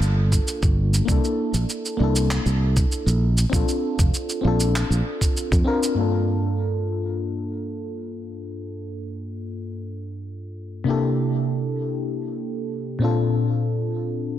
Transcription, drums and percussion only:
0.02 shaker soft
0.32 kick medium
0.32 shaker medium
0.47 shaker medium
0.63 kick loud
0.63 shaker soft
0.94 shaker medium
1.08 kick loud
1.08 shaker medium
1.24 shaker soft
1.54 shaker medium
1.69 shaker medium
1.85 shaker soft
2.16 shaker medium
2.31 clap medium
2.31 shaker medium
2.46 shaker soft
2.77 kick loud
2.77 shaker medium
2.92 shaker soft
3.07 shaker soft
3.38 shaker medium
3.53 kick loud
3.53 shaker medium
3.68 shaker soft
3.99 kick loud
3.99 shaker medium
4.14 shaker medium
4.29 shaker soft
4.60 shaker medium
4.76 clap medium
4.76 shaker medium
4.92 shaker soft
5.21 kick medium
5.21 shaker medium
5.37 shaker medium
5.52 kick loud
5.52 shaker soft
5.83 shaker medium

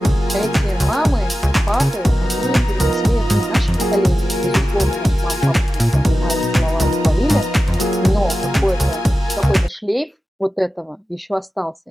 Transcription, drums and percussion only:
0.05 kick loud
0.05 closed hi-hat medium
0.05 ride medium
0.05 shaker soft
0.30 open hi-hat loud
0.30 shaker medium
0.43 closed hi-hat medium
0.43 shaker soft
0.55 kick loud
0.55 clap loud
0.55 closed hi-hat medium
0.55 ride medium
0.55 shaker soft
0.69 shaker soft
0.80 open hi-hat loud
0.80 shaker medium
0.93 closed hi-hat medium
0.93 shaker soft
1.05 kick loud
1.05 closed hi-hat medium
1.05 ride medium
1.05 shaker soft
1.30 open hi-hat loud
1.30 shaker medium
1.43 closed hi-hat medium
1.43 shaker soft
1.55 kick loud
1.55 clap loud
1.55 closed hi-hat medium
1.55 ride medium
1.55 shaker soft
1.68 closed hi-hat medium
1.74 closed hi-hat medium
1.80 open hi-hat loud
1.80 shaker medium
1.93 closed hi-hat medium
1.93 shaker soft
2.05 kick loud
2.05 closed hi-hat medium
2.05 ride medium
2.05 shaker soft
2.30 open hi-hat loud
2.30 shaker medium
2.43 closed hi-hat medium
2.43 shaker soft
2.55 kick loud
2.55 clap loud
2.55 closed hi-hat medium
2.55 ride medium
2.55 shaker soft
2.69 shaker soft
2.80 open hi-hat loud
2.80 shaker medium
2.93 closed hi-hat medium
2.93 shaker soft
3.05 kick loud
3.05 closed hi-hat medium
3.05 ride medium
3.05 shaker soft
3.30 open hi-hat loud
3.30 shaker medium
3.43 closed hi-hat medium
3.43 shaker soft
3.55 kick loud
3.55 clap loud
3.55 closed hi-hat medium
3.55 ride medium
3.55 shaker soft
3.68 closed hi-hat soft
3.74 closed hi-hat medium
3.80 open hi-hat loud
3.80 shaker medium
3.93 closed hi-hat medium
3.93 shaker soft
4.05 kick loud
4.05 closed hi-hat medium
4.05 ride medium
4.05 shaker soft
4.18 shaker soft
4.30 open hi-hat loud
4.30 shaker medium
4.43 closed hi-hat medium
4.43 shaker soft
4.55 kick loud
4.55 clap loud
4.55 closed hi-hat medium
4.55 ride medium
4.55 shaker soft
4.68 shaker soft
4.80 open hi-hat loud
4.80 shaker medium
4.93 closed hi-hat medium
4.93 shaker soft
5.05 kick loud
5.05 closed hi-hat medium
5.05 ride medium
5.05 shaker soft
5.19 shaker soft
5.30 open hi-hat loud
5.30 shaker medium
5.43 closed hi-hat soft
5.43 shaker soft
5.55 kick loud
5.55 clap loud
5.55 closed hi-hat medium
5.55 ride medium
5.55 shaker soft
5.68 closed hi-hat soft
5.74 closed hi-hat medium
5.80 open hi-hat loud
5.80 shaker medium
5.93 closed hi-hat soft
5.93 shaker soft
6.05 kick loud
6.05 closed hi-hat medium
6.05 ride medium
6.05 shaker soft
6.30 open hi-hat loud
6.30 shaker medium
6.43 closed hi-hat medium
6.43 shaker soft
6.55 kick loud
6.55 clap loud
6.55 closed hi-hat medium
6.55 ride medium
6.55 shaker soft
6.68 shaker soft
6.80 open hi-hat loud
6.80 shaker medium
6.93 closed hi-hat soft
6.93 shaker soft
7.05 kick loud
7.05 closed hi-hat medium
7.05 ride medium
7.05 shaker soft
7.30 open hi-hat loud
7.30 shaker medium
7.43 closed hi-hat medium
7.43 shaker soft
7.55 kick loud
7.55 clap loud
7.55 closed hi-hat medium
7.55 ride medium
7.55 shaker soft
7.68 closed hi-hat soft
7.74 closed hi-hat medium
7.80 open hi-hat loud
7.80 shaker medium
7.93 closed hi-hat medium
7.93 shaker soft
8.05 kick loud
8.05 closed hi-hat medium
8.05 ride medium
8.05 shaker soft
8.30 open hi-hat loud
8.30 shaker medium
8.43 closed hi-hat medium
8.43 shaker soft
8.55 kick loud
8.55 clap loud
8.55 closed hi-hat medium
8.55 ride medium
8.55 shaker soft
8.69 shaker soft
8.80 open hi-hat loud
8.80 shaker medium
8.93 closed hi-hat medium
8.93 shaker soft
9.05 kick loud
9.05 closed hi-hat medium
9.05 ride medium
9.05 shaker soft
9.30 open hi-hat loud
9.30 shaker medium
9.43 closed hi-hat medium
9.43 shaker soft
9.55 kick loud
9.55 clap loud
9.55 closed hi-hat medium
9.55 ride medium
9.55 shaker soft

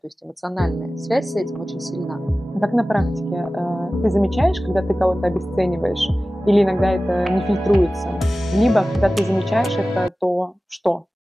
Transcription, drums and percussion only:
0.60 kick loud
1.55 finger snap loud
2.28 kick medium
2.98 kick medium
3.46 finger snap loud
4.41 kick loud
5.36 finger snap loud
6.09 kick loud
6.79 kick medium
7.26 finger snap loud
7.74 kick medium
8.21 kick loud
8.21 closed hi-hat medium
8.21 crash medium
8.95 kick medium
9.17 finger snap loud
9.17 closed hi-hat medium
9.65 closed hi-hat medium

